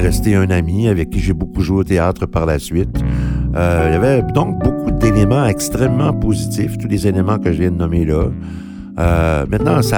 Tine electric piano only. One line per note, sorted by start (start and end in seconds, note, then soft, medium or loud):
0.00 1.23 F#3 medium
0.00 1.24 A3 medium
0.00 1.24 B3 medium
0.00 1.65 F#4 medium
0.00 1.63 F#5 medium
2.94 3.53 D3 medium
2.94 3.53 E3 medium
2.94 3.53 A3 medium
2.94 3.53 C#4 medium
3.79 4.58 F#4 medium
3.79 4.64 F#5 loud
4.61 5.00 D4 medium
4.61 5.01 D5 medium
5.03 5.82 D4 medium
5.03 5.82 D5 loud
5.86 7.07 G3 medium
5.86 7.07 B3 medium
5.86 7.07 C#4 medium
5.86 8.74 E4 medium
5.86 8.73 E5 medium
7.11 7.48 G3 medium
7.11 7.49 B3 soft
7.11 7.49 C#4 medium
9.59 9.93 C#3 medium
9.59 9.93 A3 soft
9.59 9.93 B3 medium
9.59 9.87 A4 medium
9.85 9.93 G4 medium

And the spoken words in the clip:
resté un ami, avec qui j'ai beaucoup joué au théâtre par la suite. Euh, il y avait donc beaucoup d'éléments extrêmement positifs, tous les éléments que je viens de nommer là. Euh, maintenant, ça